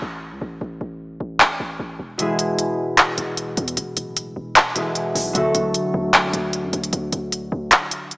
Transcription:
0.02 808-style bass A1
0.32 808-style bass C#2
0.41 808-style bass A1
0.61 808-style bass A1
0.81 808-style bass A1
1.20 808-style bass A1
1.40 clap
1.60 808-style bass A1
1.79 808-style bass A1
1.99 808-style bass E1
2.18 harp B2 E3 G#3 E4, closed hi-hat
2.22 harp G#4
2.39 closed hi-hat
2.59 closed hi-hat
2.98 clap, closed hi-hat
3.18 808-style bass E1, closed hi-hat
3.37 closed hi-hat
3.57 808-style bass E2, closed hi-hat
3.68 closed hi-hat
3.77 808-style bass E1, closed hi-hat
3.97 808-style bass D1, closed hi-hat
4.17 closed hi-hat
4.36 808-style bass E1
4.56 clap, closed hi-hat
4.75 808-style bass E1, harp B2 E3 G#3 E4 G#4, closed hi-hat
4.95 closed hi-hat
5.15 808-style bass B1, open hi-hat
5.33 808-style bass D2, harp D3 F#3 A3 F#4, closed hi-hat
5.37 harp A4
5.54 808-style bass D2, closed hi-hat
5.74 closed hi-hat
5.94 808-style bass D2
6.13 clap, closed hi-hat
6.24 808-style bass F#2
6.33 808-style bass D2, closed hi-hat
6.53 closed hi-hat
6.64 808-style bass F#2
6.73 808-style bass D2, closed hi-hat
6.84 closed hi-hat
6.93 808-style bass D2, closed hi-hat
7.12 808-style bass D2, closed hi-hat
7.32 closed hi-hat
7.52 808-style bass D2
7.71 clap, closed hi-hat
7.91 closed hi-hat
8.11 closed hi-hat

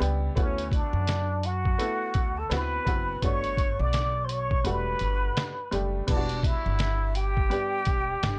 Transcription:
0.00 upright bass C#2, upright piano G3 B3 D4 G4, closed hi-hat
0.35 upright bass D2, upright piano A3 B3 E4 F#4, muted trumpet C#4, flute C#5, kick, closed hi-hat
0.58 closed hi-hat
0.72 muted trumpet D4, flute D5, kick, closed hi-hat
0.93 upright bass F#2
1.07 snare, closed hi-hat
1.43 muted trumpet F#4, flute F#5, closed hi-hat
1.65 kick
1.78 upright piano A3 B3 E4 A4, closed hi-hat
2.14 upright bass D2, kick, closed hi-hat
2.37 muted trumpet A4, flute A5
2.50 upright bass D2, upright piano B3 C4 E4 F#4, muted trumpet B4, flute B5, snare, closed hi-hat
2.85 upright bass F#1, upright piano B3 C4 E4 F#4, kick, closed hi-hat
3.22 upright bass G1, upright piano A3 B3 D4 F#4, muted trumpet C#5, flute C#6, kick, closed hi-hat
3.44 closed hi-hat
3.57 kick, closed hi-hat
3.79 upright bass B1, muted trumpet D5, flute D6
3.93 snare, closed hi-hat
4.24 muted trumpet C5, flute C6
4.29 muted trumpet C#5, flute C#6, closed hi-hat
4.51 kick
4.64 upright bass E1, upright piano G3 A3 D4 F#4, muted trumpet B4, flute B5, closed hi-hat
4.99 upright bass G1, closed hi-hat
5.37 snare, closed hi-hat
5.71 upright bass F#1, upright piano G3 A3 D4 G4, closed hi-hat
6.07 upright bass E1, upright piano G3 B3 D4 E4, muted trumpet D4, flute D5, kick, closed hi-hat, crash
6.16 upright piano F#4
6.29 closed hi-hat
6.43 muted trumpet E4, flute E5, kick, closed hi-hat
6.66 upright bass G1
6.79 snare, closed hi-hat
7.15 muted trumpet G4, flute G5, closed hi-hat
7.37 kick
7.50 upright piano G3 B3 D4 G4, closed hi-hat
7.85 upright bass E1, kick, closed hi-hat
8.23 upright bass G1, snare, closed hi-hat

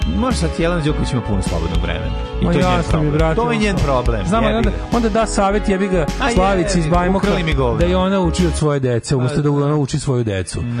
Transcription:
Already playing: analog polysynth C#4 D#4 G#4
0.02 analog synth bass C#2, kick
0.31 analog synth bass C#2, snare
0.60 analog synth bass F#1
0.88 analog synth bass A1, analog polysynth B3 C#4 A4
1.32 analog synth bass A1
1.46 analog synth bass A1, snare
1.75 analog synth bass A1, kick
2.04 analog synth bass A1
2.33 analog synth bass A1
2.61 analog synth bass A1, snare
2.91 analog synth bass F#1, kick
3.19 analog synth bass G#1, analog polysynth B3 D#4 G#4, kick
3.63 analog synth bass G#1
3.77 analog synth bass G#1, snare
4.06 analog synth bass G#1, kick
4.35 analog synth bass G#1
4.64 analog synth bass G#1, kick
4.92 analog synth bass G#1, snare
5.21 analog synth bass F1
5.50 analog synth bass F#1, analog polysynth C#4 F#4 G#4
5.93 analog synth bass F#1
6.08 analog synth bass F#1, snare
6.36 analog synth bass F#1, kick
6.65 analog synth bass F#1
6.94 analog synth bass F#1, kick
7.23 analog synth bass F#1, snare
7.52 analog synth bass B1, kick
7.81 analog synth bass C#2, analog polysynth C#4 D#4 G#4, kick
8.24 analog synth bass C#2
8.38 analog synth bass C#2, snare

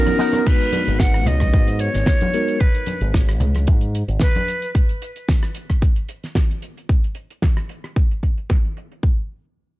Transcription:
Already playing: tine electric piano B3 C#4 D#4 F#4 A#4, analog synth pad B3 F#5 A#5 D#6, flute A#4
0.06 cross-stick, closed hi-hat, high conga, cabasa
0.19 clean electric guitar B3 D#4 F#4 A#4, open hi-hat, cabasa
0.33 closed hi-hat, muted conga, cabasa
0.45 tine electric piano G#3 B3 F#4 B4, flute B4, kick, closed hi-hat, crash
0.61 closed hi-hat
0.73 closed hi-hat, high conga
0.87 picked electric bass G#1, closed hi-hat
1.00 flute F#5, kick, snare, closed hi-hat
1.14 cross-stick, closed hi-hat
1.26 picked electric bass C#2, flute D#5, closed hi-hat, low conga
1.40 kick, cross-stick, closed hi-hat, high conga
1.53 picked electric bass G#2, kick, closed hi-hat
1.68 closed hi-hat
1.79 flute C#5, closed hi-hat
1.94 picked electric bass G#1, snare, closed hi-hat
2.06 kick, snare, closed hi-hat
2.21 closed hi-hat, high conga
2.33 tine electric piano G#3 B3 D#4 F#4 A#4, closed hi-hat
2.48 closed hi-hat
2.60 flute B4, kick, closed hi-hat
2.75 closed hi-hat
2.86 closed hi-hat, high conga
3.01 picked electric bass G#1, closed hi-hat
3.14 kick, snare, closed hi-hat
3.29 cross-stick, closed hi-hat
3.40 picked electric bass C#2, closed hi-hat, low conga
3.55 cross-stick, closed hi-hat, high conga
3.67 picked electric bass G#2, kick, closed hi-hat
3.81 closed hi-hat
3.95 closed hi-hat
4.08 picked electric bass G#1, closed hi-hat
4.20 flute B4, kick, snare, closed hi-hat
4.35 closed hi-hat, high conga
4.48 closed hi-hat
4.62 closed hi-hat
4.75 kick, closed hi-hat
4.89 closed hi-hat
5.02 closed hi-hat
5.16 closed hi-hat
5.28 kick, snare, closed hi-hat
5.43 cross-stick, closed hi-hat
5.55 closed hi-hat
5.70 kick, cross-stick, closed hi-hat
5.82 kick, closed hi-hat
5.96 closed hi-hat
6.09 closed hi-hat
6.24 snare, closed hi-hat
6.35 kick, snare, closed hi-hat
6.51 closed hi-hat
6.62 closed hi-hat
6.77 closed hi-hat
6.89 kick, closed hi-hat
7.04 closed hi-hat
7.15 closed hi-hat
7.30 closed hi-hat
7.42 kick, snare, closed hi-hat
7.57 cross-stick, closed hi-hat
7.69 closed hi-hat
7.84 cross-stick, closed hi-hat
7.96 kick, closed hi-hat
8.11 closed hi-hat
8.23 kick, closed hi-hat
8.38 closed hi-hat
8.49 kick, snare, closed hi-hat
8.65 closed hi-hat
8.77 closed hi-hat
8.92 closed hi-hat
9.03 kick

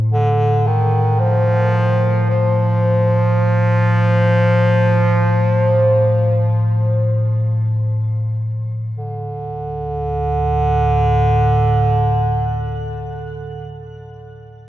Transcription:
Already playing: synth drone A2
0.13 bass clarinet D3
0.67 bass clarinet D#3
1.20 bass clarinet F3
2.30 bass clarinet F3
8.97 synth drone D2 A2, bass clarinet D3

